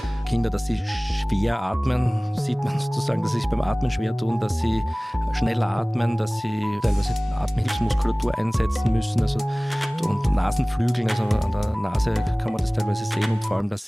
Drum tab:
CC |----------------|----------------|----------------|----------------|
HH |----------------|----------------|----------------|----------------|
CP |----------------|----------------|----------------|----------------|
SD |----------------|----------------|----------------|----------------|
BD |----------------|----------------|----------------|----------------|

CC |x---------------|----------------|----------------|----------------|
HH |x--x--x-x-xx-x--|x-x---x-x--x--x-|x--x--x-x-xx-x--|x-x---x-x--x--x-|
CP |--------x-------|-----------xx---|--------x-------|-----------xx---|
SD |----------r-----|--r-------------|----------r-----|--r--r----------|
BD |o---------o-----|o--o--o---------|o---------o-----|o--o--o---------|